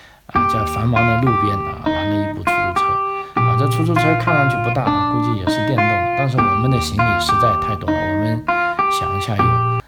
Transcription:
0.35 3.32 D#2 medium
0.35 0.80 G4 medium
0.96 1.18 F4 medium
1.27 1.70 G4 medium
1.86 2.30 D#4 medium
2.47 2.69 F4 medium
2.76 3.21 G4 medium
3.36 6.34 A#1 medium
3.36 3.81 G4 medium
3.96 4.19 F4 medium
4.27 4.71 F4 medium
4.87 5.31 D4 medium
5.47 5.69 D#4 medium
5.78 6.22 F4 medium
6.38 9.36 D#2 medium
6.38 6.83 G4 medium
6.99 7.21 F4 medium
7.29 7.73 G4 medium
7.88 8.33 D#4 medium
8.48 8.71 F4 medium
8.79 9.23 G4 medium
9.39 9.80 A#1 medium
9.39 9.80 G4 medium

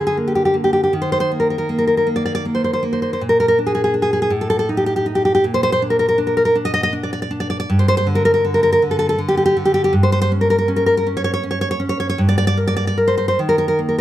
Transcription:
0.00 0.88 D3 soft
0.07 0.16 G#4 medium
0.17 0.53 A#3 soft
0.28 0.34 G4 medium
0.35 0.44 G4 medium
0.45 0.55 G4 medium
0.54 0.92 A#3 soft
0.64 0.72 G4 medium
0.73 0.82 G4 medium
0.83 0.93 G4 medium
0.93 3.16 D#3 medium
1.02 1.11 C5 medium
1.12 1.19 C5 medium
1.20 1.30 C5 medium
1.32 1.68 A#3 soft
1.40 1.49 A#4 medium
1.50 1.57 A#4 medium
1.58 1.69 A#4 medium
1.69 2.05 A#3 soft
1.78 1.86 A#4 medium
1.87 1.96 A#4 medium
1.97 2.07 A#4 medium
2.07 2.44 A#3 soft
2.16 2.24 D5 medium
2.25 2.34 D5 medium
2.35 2.45 D5 medium
2.45 2.82 A#3 soft
2.55 2.63 C5 medium
2.64 2.72 C5 medium
2.73 2.83 C5 medium
2.83 3.20 A#3 soft
2.93 3.01 C5 medium
3.02 3.11 C5 medium
3.13 3.21 C5 medium
3.21 4.28 A#2 medium
3.29 3.38 A#4 medium
3.40 3.47 A#4 medium
3.48 3.57 A#4 medium
3.59 3.93 D4 soft
3.66 3.73 G#4 medium
3.75 3.83 G#4 medium
3.84 3.93 G#4 medium
3.94 4.31 D4 medium
4.02 4.12 G#4 medium
4.13 4.21 G#4 medium
4.22 4.31 G#4 medium
4.30 5.40 A2 medium
4.41 4.49 A4 medium
4.50 4.58 A4 medium
4.59 4.68 A4 medium
4.69 5.05 D#4 medium
4.77 4.85 G4 medium
4.86 4.95 G4 medium
4.96 5.05 G4 medium
5.06 5.44 D#4 medium
5.15 5.24 G4 medium
5.25 5.33 G4 medium
5.35 5.44 G4 medium
5.44 7.65 A#2 medium
5.54 5.62 C5 medium
5.63 5.71 C5 loud
5.72 5.81 C5 loud
5.82 6.17 D4 medium
5.90 5.98 A#4 medium
5.99 6.07 A#4 medium
6.08 6.18 A#4 medium
6.18 6.54 D4 medium
6.27 6.36 A#4 medium
6.37 6.44 A#4 medium
6.45 6.55 A#4 medium
6.55 6.92 D4 medium
6.65 6.72 D#5 loud
6.74 6.82 D#5 loud
6.83 6.93 D#5 loud
6.93 7.29 D4 medium
7.03 7.12 D5 medium
7.13 7.21 D5 medium
7.22 7.31 D5 medium
7.31 7.69 D4 medium
7.40 7.49 D5 medium
7.50 7.58 D5 medium
7.60 7.69 D5 medium
7.70 9.90 G2 medium
7.79 7.87 C5 medium
7.88 7.96 C5 medium
7.97 8.06 C5 loud
8.07 8.43 D3 medium
8.15 8.24 A#4 medium
8.25 8.33 A#4 medium
8.34 8.43 A#4 medium
8.45 8.81 D3 medium
8.54 8.62 A#4 medium
8.63 8.71 A#4 medium
8.72 8.82 A#4 loud
8.82 9.17 D3 medium
8.91 8.98 A4 medium
8.99 9.08 A4 loud
9.09 9.19 A4 loud
9.18 9.55 D3 medium
9.28 9.36 G4 medium
9.37 9.44 G4 medium
9.46 9.56 G4 loud
9.57 9.94 D3 medium
9.65 9.73 G4 medium
9.74 9.83 G4 loud
9.84 9.94 G4 loud
9.93 12.14 G2 medium
10.03 10.11 C5 medium
10.12 10.20 C5 loud
10.22 10.31 C5 loud
10.32 10.67 C#4 medium
10.41 10.49 A#4 medium
10.50 10.57 A#4 medium
10.58 10.68 A#4 medium
10.68 11.05 C#4 medium
10.76 10.85 A#4 medium
10.86 10.96 A#4 medium
10.97 11.06 A#4 medium
11.07 11.42 C#4 medium
11.17 11.23 C#5 medium
11.24 11.32 C#5 medium
11.34 11.43 C#5 medium
11.43 11.78 C#4 medium
11.51 11.60 C#5 medium
11.61 11.70 C#5 medium
11.71 11.80 C#5 medium
11.80 12.18 C#4 medium
11.89 11.99 C#5 medium
12.00 12.08 C#5 medium
12.09 12.19 C#5 loud
12.18 13.35 G2 medium
12.29 12.37 D5 medium
12.38 12.46 D5 loud
12.47 12.58 D5 loud
12.57 12.96 A#4 medium
12.67 12.75 D5 medium
12.77 12.86 D5 loud
12.87 12.98 D5 medium
12.98 13.39 A#4 medium
13.08 13.16 C5 medium
13.17 13.27 C5 medium
13.28 13.39 C5 medium
13.39 14.01 D#3 medium
13.49 13.57 A#4 medium
13.58 13.67 A#4 medium
13.68 13.79 A#4 medium
13.79 14.01 A#3 soft
13.89 13.97 A#4 medium

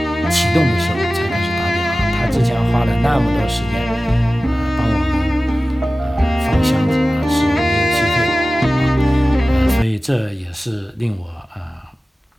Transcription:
0.00 0.24 D#2 medium
0.00 0.24 D#3 medium
0.00 0.26 D#3 medium
0.00 0.27 A#3 soft
0.00 0.32 A#3 medium
0.00 0.27 D#4 medium
0.00 0.31 D#4 medium
0.00 0.32 G4 medium
0.24 1.95 F2 medium
0.24 0.58 F3 medium
0.24 2.34 F3 medium
0.24 0.95 F4 medium
0.59 0.93 F3 soft
0.59 1.28 G#3 soft
0.94 1.28 F3 soft
0.94 1.63 C4 medium
0.94 1.05 G4 medium
1.03 1.12 F4 medium
1.10 1.30 G4 medium
1.30 2.31 F3 medium
1.30 2.41 G#3 medium
1.30 2.31 F4 medium
1.65 2.41 C4 soft
1.99 2.32 G#1 medium
1.99 2.41 G#4 medium
2.29 2.37 C4 medium
2.33 4.04 A#1 medium
2.33 4.44 F3 medium
2.33 3.02 A#3 medium
2.33 3.07 A#3 medium
2.68 3.38 A#3 medium
2.68 3.36 F4 soft
3.03 4.39 A#3 medium
3.03 3.73 D4 medium
3.03 3.42 D4 medium
3.38 4.79 A#3 medium
3.38 4.46 A#3 medium
3.38 4.40 F4 medium
3.74 4.51 D4 medium
4.08 4.41 A#1 medium
4.08 4.51 F4 medium
4.43 6.14 C2 medium
4.43 4.77 C4 medium
4.43 5.84 D#4 medium
4.78 5.48 A#3 medium
4.78 5.12 C4 soft
5.13 5.46 C4 soft
5.13 5.82 C4 medium
5.48 6.88 A#3 medium
5.48 6.50 C4 soft
5.82 6.60 C4 medium
5.82 5.99 D#5 medium
5.99 6.16 F5 medium
6.17 6.51 D2 medium
6.17 6.56 A#3 medium
6.17 7.22 G4 medium
6.17 6.50 G5 medium
6.52 8.58 D#2 loud
6.52 7.21 D#3 medium
6.52 8.62 D#3 medium
6.52 6.88 C4 loud
6.87 7.56 A#3 medium
6.87 7.57 A#3 medium
6.87 7.21 C4 medium
7.22 8.26 D#3 medium
7.22 7.60 D4 loud
7.22 8.27 G4 medium
7.57 8.59 A#3 medium
7.57 8.97 A#3 medium
7.57 8.66 F4 loud
7.93 8.69 D4 medium
8.28 8.62 D#3 medium
8.28 9.32 G4 medium
8.62 9.82 C2 loud
8.62 9.30 C3 medium
8.62 9.82 D#3 medium
8.62 8.98 D#4 loud
8.97 9.65 G3 medium
8.97 9.66 A#3 medium
8.97 9.36 D4 medium
9.32 9.82 C3 medium
9.32 9.42 C4 medium
9.32 9.82 G4 medium
9.41 9.50 A#3 medium
9.48 9.71 C4 loud
9.66 9.82 G3 medium
9.66 9.82 A#3 medium

